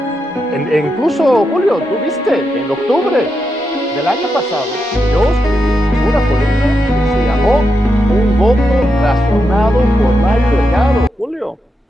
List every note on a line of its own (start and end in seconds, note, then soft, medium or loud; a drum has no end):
0.00 0.80 G#1 medium
0.00 0.24 C#4 medium
0.00 1.04 D#4 medium
0.00 4.91 G#4 medium
0.00 1.04 B4 medium
0.00 1.06 G#5 medium
0.00 riser medium
0.35 0.72 B3 medium
0.84 1.02 F#4 medium
1.08 2.97 A#1 medium
1.08 1.27 C#4 medium
1.08 4.92 C#4 medium
1.08 3.00 A#4 medium
1.08 3.00 C#5 medium
1.32 1.69 E4 medium
1.81 2.17 D#4 medium
2.29 2.66 C#4 medium
2.77 2.96 G#4 medium
3.02 3.21 C#2 medium
3.02 3.20 B3 medium
3.02 4.94 B4 medium
3.02 4.93 F5 medium
3.26 4.46 C#2 medium
3.26 3.62 D#4 medium
3.74 4.11 C#4 medium
4.22 4.59 B3 medium
4.47 4.91 F2 medium
4.71 4.98 A#3 medium
4.71 4.89 F#4 medium
4.95 6.84 G#1 loud
4.95 5.32 B3 medium
4.95 5.46 B3 loud
4.95 8.78 D#4 medium
4.95 8.78 G#4 medium
4.95 8.79 B4 medium
4.95 8.78 F#5 medium
5.44 5.80 G#3 medium
5.44 5.92 D#4 medium
5.92 6.10 A#3 medium
5.92 6.42 D#4 loud
6.16 6.53 B3 medium
6.40 6.90 C#4 medium
6.64 6.83 C#4 medium
6.88 7.07 G#1 medium
6.88 7.62 B3 loud
6.88 7.25 B3 medium
7.13 8.34 G#1 medium
7.37 7.74 G#3 medium
7.61 8.59 G#3 loud
7.85 8.04 A#3 medium
8.09 8.46 B3 medium
8.34 8.78 B1 medium
8.58 8.84 B3 loud
8.58 8.76 C#4 medium
8.82 10.71 A#1 loud
8.82 9.33 A#3 loud
8.82 9.19 C#4 loud
8.82 10.74 E4 medium
8.82 10.74 A#4 medium
8.82 11.07 C#5 medium
8.82 11.07 G#5 medium
9.31 9.68 G#3 medium
9.31 9.40 G#3 medium
9.39 9.46 F#3 medium
9.45 9.79 G#3 medium
9.79 10.29 G#3 medium
9.79 9.98 A#3 medium
10.03 10.40 B3 medium
10.27 10.77 A#3 medium
10.51 10.70 C#4 medium
10.76 10.95 C#2 medium
10.76 11.07 B3 loud
10.76 11.07 B3 medium
10.76 11.07 F4 medium
10.76 11.07 B4 medium
11.00 11.07 C#2 medium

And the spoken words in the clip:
incluso, Julio, tú viste, en octubre del año pasado, yo escribí una columna que se llamó Un voto razonado por Mario Delgado, Julio